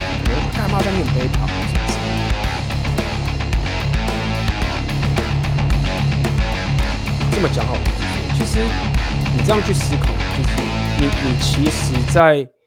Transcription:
0.00 distorted electric guitar F#2
0.10 picked electric bass C#1
0.14 distorted electric guitar C#2
0.25 picked electric bass C#1, distorted electric guitar C#2, kick, crash
0.37 picked electric bass C#1, distorted electric guitar C#2
0.51 picked electric bass C#1, distorted electric guitar C#2, crash
0.65 picked electric bass C#1, distorted electric guitar C#2, snare
0.79 picked electric bass D1, distorted electric guitar D2, snare, crash
0.93 picked electric bass C#1, distorted electric guitar C#2
1.06 picked electric bass C#1, distorted electric guitar C#2, crash
1.21 picked electric bass C#1, distorted electric guitar C#2
1.34 picked electric bass C#1, distorted electric guitar C#2, kick, crash
1.48 picked electric bass F#1, distorted electric guitar F#2
1.62 picked electric bass C#1, distorted electric guitar C#2, crash
1.75 picked electric bass A1, distorted electric guitar A2, kick
1.88 snare, crash
2.17 crash
2.29 picked electric bass G#1, distorted electric guitar G#2, kick
2.44 picked electric bass C#1, distorted electric guitar C#2, kick, crash
2.56 picked electric bass C#1, distorted electric guitar C#2
2.70 picked electric bass C#1, distorted electric guitar C#2, crash
2.85 picked electric bass C#1, distorted electric guitar C#2, snare
2.96 picked electric bass D1, distorted electric guitar D2, snare, crash
3.10 picked electric bass C#1, distorted electric guitar C#2
3.24 picked electric bass C#1, distorted electric guitar C#2, crash
3.37 picked electric bass C#1, distorted electric guitar C#2
3.53 picked electric bass C#1, distorted electric guitar C#2, kick, crash
3.64 picked electric bass F#1, distorted electric guitar F#2
3.79 picked electric bass C#1, distorted electric guitar C#2, crash
3.94 picked electric bass A1, distorted electric guitar A2, kick
4.08 snare, crash
4.35 crash
4.48 picked electric bass G#1, distorted electric guitar G#2, kick
4.62 picked electric bass C#1, distorted electric guitar C#2, kick, crash
4.73 picked electric bass C#1, distorted electric guitar C#2
4.88 picked electric bass C#1, distorted electric guitar C#2, crash
5.00 picked electric bass C#1, distorted electric guitar C#2, snare
5.15 picked electric bass D1, distorted electric guitar D2, snare, crash
5.28 picked electric bass C#1, distorted electric guitar C#2
5.42 picked electric bass C#1, distorted electric guitar C#2, crash
5.56 picked electric bass C#1, distorted electric guitar C#2
5.70 picked electric bass C#1, distorted electric guitar C#2, kick, crash
5.83 picked electric bass F#1, distorted electric guitar F#2
5.97 picked electric bass C#1, distorted electric guitar C#2, crash
6.10 picked electric bass C#1, distorted electric guitar C#2
6.23 picked electric bass C#1, distorted electric guitar C#2, snare, crash
6.38 picked electric bass A1, distorted electric guitar A2, kick
6.51 picked electric bass F#1, distorted electric guitar F#2, crash
6.64 picked electric bass C#1, distorted electric guitar C#2
6.78 picked electric bass C#1, distorted electric guitar C#2, kick, crash
6.92 picked electric bass C#1, distorted electric guitar C#2
7.05 picked electric bass C#1, distorted electric guitar C#2, crash
7.20 picked electric bass C#1, distorted electric guitar C#2, snare
7.32 picked electric bass D1, distorted electric guitar D2, snare, crash
7.46 picked electric bass C#1, distorted electric guitar C#2
7.59 picked electric bass C#1, distorted electric guitar C#2, crash
7.72 picked electric bass C#1, distorted electric guitar C#2
7.85 picked electric bass C#1, distorted electric guitar C#2, kick, crash
7.99 picked electric bass F#1, distorted electric guitar F#2
8.13 picked electric bass C#1, distorted electric guitar C#2, crash
8.26 picked electric bass C#1, distorted electric guitar C#2
8.40 picked electric bass C#1, distorted electric guitar C#2, snare, crash
8.54 picked electric bass A1, distorted electric guitar A2, kick
8.68 picked electric bass F#1, distorted electric guitar F#2, crash
8.81 picked electric bass C#1, distorted electric guitar C#2
8.94 picked electric bass C#1, distorted electric guitar C#2, kick, crash
9.09 picked electric bass C#1, distorted electric guitar C#2
9.21 picked electric bass C#1, crash
9.26 distorted electric guitar C#2
9.37 picked electric bass C#1, distorted electric guitar C#2, snare
9.49 picked electric bass D1, distorted electric guitar D2, snare, crash
9.63 picked electric bass C#1, distorted electric guitar C#2
9.75 picked electric bass C#1, crash
9.81 distorted electric guitar C#2
9.89 picked electric bass C#1, distorted electric guitar C#2
10.04 picked electric bass C#1, distorted electric guitar C#2, kick, crash
10.14 picked electric bass F#1
10.20 distorted electric guitar F#2
10.26 picked electric bass C#1
10.31 distorted electric guitar C#2, crash
10.44 picked electric bass A1, distorted electric guitar A2, kick
10.57 snare, crash
10.85 crash
10.99 picked electric bass G#1, distorted electric guitar G#2, kick
11.12 picked electric bass C#1, distorted electric guitar C#2, kick, crash
11.24 picked electric bass C#1
11.29 distorted electric guitar C#2
11.38 picked electric bass C#1, distorted electric guitar C#2, crash
11.52 picked electric bass C#1, distorted electric guitar C#2, snare
11.65 picked electric bass D1, distorted electric guitar D2, snare, crash
11.79 picked electric bass C#1, distorted electric guitar C#2
11.94 picked electric bass C#1, distorted electric guitar C#2, crash
12.07 picked electric bass C#1, distorted electric guitar C#2

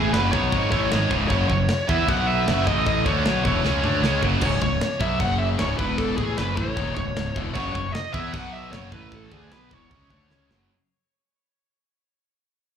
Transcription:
Already playing: fingered electric bass A1, distorted electric guitar A2 E3 A3, lead electric guitar G#4
0.13 fingered electric bass F#1, distorted electric guitar F#2 C#3 F#3, lead electric guitar B4, snare, china
0.31 fingered electric bass B1, distorted electric guitar B2 F#3 B3, lead electric guitar C#5, kick
0.52 fingered electric bass G#1, distorted electric guitar G#2 D#3 G#3, kick, china
0.71 fingered electric bass A1, distorted electric guitar A2 E3 A3, lead electric guitar C#5, kick
0.91 fingered electric bass G#1, distorted electric guitar G#2 D#3 G#3, snare, china
1.11 fingered electric bass C#1, distorted electric guitar C#2 G#2 C#3, kick
1.28 fingered electric bass F#1, distorted electric guitar F#2 C#3, lead electric guitar C#5, kick, china
1.32 distorted electric guitar F#3
1.49 fingered electric bass F#1, distorted electric guitar F#2 C#3, lead electric guitar C#5, kick
1.68 snare, china
1.88 fingered electric bass E2, distorted electric guitar E3 B3, lead electric guitar E5, kick
1.92 distorted electric guitar B3 E4
2.08 fingered electric bass B1, distorted electric guitar B2 F#3 B3, lead electric guitar F#5, kick, china
2.27 lead electric guitar E5
2.47 fingered electric bass F#1, distorted electric guitar F#2 C#3 F#3, snare, china
2.66 fingered electric bass A1, distorted electric guitar A2 E3 A3, lead electric guitar D#5, kick
2.86 lead electric guitar D#5, kick, china
3.05 fingered electric bass D2, distorted electric guitar D3 A3 D4, lead electric guitar C#5, kick
3.25 fingered electric bass B1, distorted electric guitar B2 F#3 B3, snare, china
3.44 fingered electric bass E1, distorted electric guitar E2 B2 E3, lead electric guitar C#5, kick
3.64 fingered electric bass C#2, distorted electric guitar C#3 G#3 C#4, snare
3.83 fingered electric bass D2, distorted electric guitar D3 A3 D4, mid tom
4.02 fingered electric bass C#2, distorted electric guitar C#3 G#3 C#4, snare
4.22 fingered electric bass F#1, distorted electric guitar F#2 C#3 F#3, kick
4.41 fingered electric bass C#1, distorted electric guitar C#2 G#2 C#3, lead electric guitar C#5, kick, crash, china
4.60 fingered electric bass C#1, distorted electric guitar C#2 G#2, lead electric guitar C#5, kick
4.81 snare, china
5.00 fingered electric bass B1, distorted electric guitar B2 F#3 B3, lead electric guitar E5, kick
5.20 fingered electric bass F#1, distorted electric guitar F#2 C#3 F#3, lead electric guitar F#5, kick, china
5.39 lead electric guitar E5
5.59 fingered electric bass C#1, distorted electric guitar C#2 G#2 C#3, lead electric guitar C#5, snare, china
5.78 fingered electric bass E1, distorted electric guitar E2 B2 E3, lead electric guitar B4, kick
5.98 lead electric guitar A4, kick, china
6.17 fingered electric bass A1, distorted electric guitar A2 E3 A3, lead electric guitar G#4, kick
6.37 fingered electric bass F#1, distorted electric guitar F#2 C#3 F#3, lead electric guitar B4, snare, china
6.56 fingered electric bass A1, distorted electric guitar A2 E3 A3, lead electric guitar C#5, kick
6.76 fingered electric bass D#1, distorted electric guitar D#2 A#2 D#3, kick, china
6.95 fingered electric bass C#1, distorted electric guitar C#2 G#2, lead electric guitar C#5, kick
7.16 fingered electric bass C#1, distorted electric guitar C#2 G#2, snare, china
7.36 fingered electric bass E1, distorted electric guitar E2 B2 E3, kick
7.54 fingered electric bass F#1, distorted electric guitar F#2 C#3 F#3, lead electric guitar C#5, kick, china
7.72 fingered electric bass F#1, distorted electric guitar F#2 C#3, lead electric guitar C#5, kick
7.92 lead electric guitar D#5, snare, china
8.13 fingered electric bass E2, distorted electric guitar E3 B3 E4, lead electric guitar E5, kick
8.32 fingered electric bass B1, distorted electric guitar B2 F#3 B3, lead electric guitar F#5, kick, china
8.53 lead electric guitar E5
8.72 fingered electric bass F#1, distorted electric guitar F#2 C#3 F#3, lead electric guitar C#5, snare, china
8.92 fingered electric bass A1, distorted electric guitar A2 E3 A3, lead electric guitar B4, kick
9.11 lead electric guitar A4, kick, china
9.32 fingered electric bass D2, distorted electric guitar D3 A3 D4, lead electric guitar G#4, kick
9.50 fingered electric bass B1, distorted electric guitar B2 F#3 B3, lead electric guitar B4, snare, china
9.71 fingered electric bass E1, distorted electric guitar E2 B2 E3, lead electric guitar C#5, kick
9.90 fingered electric bass C#2, distorted electric guitar C#3 G#3 C#4, kick, china
10.10 fingered electric bass D2, distorted electric guitar D3 A3 D4, lead electric guitar C#5, kick
10.30 fingered electric bass C#2, distorted electric guitar C#3 G#3 C#4, snare
10.49 fingered electric bass F#1, distorted electric guitar F#2 C#3 F#3, snare

